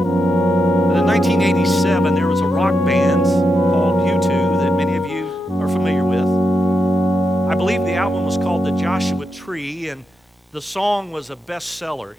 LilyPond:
<<
  \new Staff \with { instrumentName = "Cornet" } { \time 4/4 \key fis \major \tempo 4 = 39 ais'8. gis'16 ais'8. b'16 cis''8. b'16 ais'8. gis'16 | fis'1 | }
  \new Staff \with { instrumentName = "Flugelhorn" } { \time 4/4 \key fis \major cis'4.~ cis'16 r16 cis'4. r8 | cis'1 | }
  \new Staff \with { instrumentName = "Trombone section" } { \time 4/4 \key fis \major b2 b4. r8 | ais1 | }
  \new Staff \with { instrumentName = "Trombone" } { \clef bass \time 4/4 \key fis \major eis4.~ eis16 r16 eis4. r8 | fis1 | }
  \new Staff \with { instrumentName = "Tuba" } { \clef bass \time 4/4 \key fis \major fis,2.~ fis,8 r8 | fis,1 | }
>>